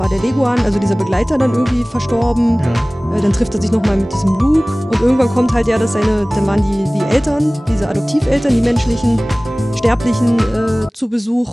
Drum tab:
CC |x---------------|----------------|----------------|----------------|
HH |-x-x-x-x-x-x-x-x|-x-x-x-x-x-x-x-x|-xox-xox-xox-xox|-xox-xox-xox-xox|
SH |----------------|----------------|----------------|xxxxxxxxxxxxxxxx|
CP |----x-------x---|----x-------x---|----x-------x---|----x-----------|
SD |----o-------o---|----o-------o---|----o-------o---|----o-------oooo|
BD |o---o---o---o---|o---o---o---o---|o---o---o---o---|o---o---o---o---|

CC |x---------------|
HH |xxoxxxoxxxoxxxox|
SH |xxxxxxxxxxxxxxxx|
CP |----x-------x---|
SD |----o-------o---|
BD |o---o---o---o---|